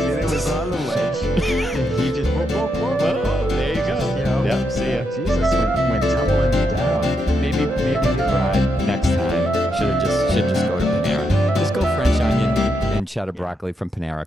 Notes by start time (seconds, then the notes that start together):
Already playing: C2 D5
0.13 C5
0.21 G1 D3 F3 B3 D4 G4
0.25 B4
0.46 D3 F3 B3 D4 G4
0.71 D2 D3 F3 B3 D4 G4
0.90 D5
0.96 D3 F3 B3 D4 G4
1.14 B4
1.22 F1 F3 C4 D4 A4
1.40 A4
1.48 F3 C4 D4 A4
1.65 B4
1.72 C2 F3 C4 D4 A4
1.77 C5
1.91 A4
1.98 F3 C4 D4 A4
2.23 D2 D3 F3 C4 D4 A4 B4
2.40 C5
2.49 D3 F3 C4 D4 A4 D5
2.73 A1 D3 F3 C4 D4 A4
2.91 D5
2.99 D3 F3 C4 D4 A4
3.15 B4
3.24 G1 D3 F3 B3 D4 G4
3.42 A4
3.49 D3 F3 B3 D4 G4
3.66 B4
3.74 A1 D3 F3 B3 D4 G4 D5
3.99 B1 D3 F3 B3 D4 G4 B4
4.17 C5
4.24 C2 C3 G3 B3 E4 G4
4.51 C3 G3 B3 E4 G4
4.75 G1 C3 G3 B3 E4 G4
5.05 B4
5.25 F1 F3 C4 E4 A4 D5
5.42 E5
5.51 F3 C4 E4 A4
5.68 F5
5.74 C2 F3 C4 E4 A4 E5
6.01 F3 C4 E4 A4 D5
6.17 C4 E4 A4
6.25 G1 C3 F3 C4 D4 G4 C5
6.52 C3 F3 C4 D4 G4
6.75 D2 C3 F3 C4 D4 G4 D5
7.02 C3 F3 C4 D4 G4
7.17 C4 D4 G4
7.27 D2 D3 F3 C4 D4 A4
7.52 D3 F3 C4 D4 A4
7.57 A4
7.70 C5
7.76 A1 D3 F3 C4 D4 A4
7.95 E5
8.02 A#1 D3 F3 C4 D4 A4 D5
8.18 C4 D4 A4 F5
8.27 C2 C3 G3 C4 E4 G4 E5
8.44 D5
8.52 C2 C3 G3 C4 E4 G4 C5
8.77 D2 C3 G3 C4 E4 G4
9.03 E2 C3 G3 C4 E4 G4 C5
9.18 C4 E4 G4
9.29 F2 F3 C4 D4 A4 D5
9.46 E5
9.53 F3 C4 D4 A4
9.71 F5
9.79 C2 F3 C4 D4 A4
9.83 E5
10.05 F3 C4 D4 A4 D5
10.19 C4 D4 A4
10.29 F#2 C3 F#3 A3 D4 F#4 C5
10.54 C3 F#3 A3 D4 F#4
10.79 C3 D3 F#3 A3 D4 F#4
10.84 D5
11.04 C3 F#3 A3 D4 F#4
11.08 C5
11.18 A3 D4 F#4
11.30 G2 D3 F3 B3 D4 G4
11.34 D5
11.49 E5
11.55 D3 F3 B3 D4 G4 D5
11.74 B4
11.80 E2 D3 F3 B3 D4 G4 E5
11.99 D5
12.04 D2 D3 F3 B3 D4 G4
12.14 D#5
12.20 B3 D4 G4 E5
12.30 C2 C3 G3 A#3 E4 G4
12.56 C3 G3 A#3 E4 G4
12.80 G1 C3 G3 A#3 E4 G4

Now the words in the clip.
it was on the ledge. And he just whoa, whoa, whoa, Whoa, there It you go. you know, Yep, see oh, ya. oh, Jesus went went tumbling down. Maybe bad. maybe the bride next time should have just should just go to Panera. Just go French onion and, and cheddar broccoli from Panera.